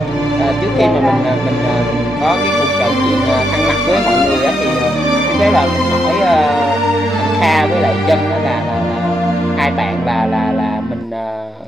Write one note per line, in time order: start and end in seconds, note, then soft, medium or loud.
0.06 1.05 A1 medium
0.06 0.72 D3 medium
0.06 2.16 F3 medium
0.06 1.03 C4 medium
0.06 0.71 D4 medium
0.06 0.71 D5 medium
0.72 1.06 C3 medium
0.72 1.07 C4 medium
0.72 1.07 C5 medium
1.06 2.21 A#1 medium
1.06 2.20 D3 medium
1.06 2.16 A#3 medium
1.06 2.20 D4 medium
1.06 2.20 D5 medium
2.19 4.25 G1 medium
2.19 2.36 D3 soft
2.19 2.36 A#3 medium
2.19 2.88 D4 medium
2.19 2.89 D5 medium
2.19 2.88 D6 medium
2.38 2.55 G3 soft
2.38 2.55 D4 soft
2.54 2.72 D3 soft
2.54 2.72 A#3 soft
2.71 2.89 G3 soft
2.71 2.89 D4 soft
2.89 3.06 D3 soft
2.89 3.06 A#3 medium
2.89 3.24 C4 medium
2.89 3.23 C5 medium
2.89 3.24 C6 medium
3.07 3.24 G3 soft
3.07 3.24 D4 soft
3.23 3.42 D3 medium
3.23 3.42 A#3 medium
3.23 3.94 D4 medium
3.23 3.93 D5 medium
3.23 3.94 D6 medium
3.42 3.59 G3 soft
3.42 3.59 D4 soft
3.59 3.75 D3 soft
3.59 3.76 A#3 soft
3.77 3.94 G3 soft
3.77 3.94 D4 soft
3.92 4.12 D3 soft
3.92 4.12 A#3 medium
3.92 4.28 F4 medium
3.92 4.27 F5 medium
3.96 4.29 F6 medium
4.13 4.29 G3 soft
4.13 4.29 D4 soft
4.27 5.29 D#2 medium
4.27 4.44 D#3 medium
4.27 4.44 C4 medium
4.27 4.95 D#4 medium
4.27 4.94 D#5 medium
4.27 4.98 D#6 medium
4.47 4.63 G3 soft
4.47 4.63 D#4 medium
4.63 4.79 D#3 soft
4.63 4.80 C4 soft
4.80 4.97 G3 soft
4.80 4.97 D#4 soft
4.95 5.12 D#3 medium
4.95 5.12 C4 soft
4.95 5.30 D4 medium
4.95 5.30 D5 medium
4.95 5.30 D6 medium
5.14 5.31 G3 soft
5.14 5.31 D#4 soft
5.31 6.36 F2 medium
5.31 6.36 C4 medium
5.31 5.47 C4 medium
5.31 5.47 D#4 medium
5.31 6.36 C5 medium
5.31 6.36 C6 medium
5.48 5.65 A3 soft
5.48 5.65 F4 soft
5.66 5.83 C4 soft
5.66 5.83 D#4 soft
5.84 6.00 A3 soft
5.84 6.01 F4 soft
6.01 6.17 C4 soft
6.01 6.17 D#4 soft
6.19 6.36 A3 soft
6.19 6.37 F4 soft
6.36 8.69 G2 medium
6.36 7.09 A#3 medium
6.36 7.46 A#3 medium
6.36 7.45 D4 medium
6.36 7.09 A#4 medium
6.36 7.10 A#5 medium
7.10 7.48 A3 medium
7.10 7.48 A4 medium
7.10 7.50 A5 medium
7.48 8.31 G3 medium
7.48 8.71 A#3 medium
7.48 8.71 D4 medium
7.48 8.30 G4 medium
7.48 8.31 G5 medium
8.31 8.73 D#3 medium
8.31 8.73 D#4 medium
8.31 8.73 D#5 medium
8.73 10.95 F2 medium
8.73 9.93 F3 soft
8.73 9.93 A#3 medium
8.73 9.93 D4 medium
8.73 9.94 F4 soft
8.73 9.96 F5 medium
9.95 10.95 A3 soft
9.95 10.95 C4 medium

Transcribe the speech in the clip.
à, trước khi mà mình à, mình à, mình có cái cuộc trò chuyện à, thân mật với mọi người á thì à, xin phép là mình hỏi à, bạn Kha với lại chân á là là là hai bạn là là là mình à,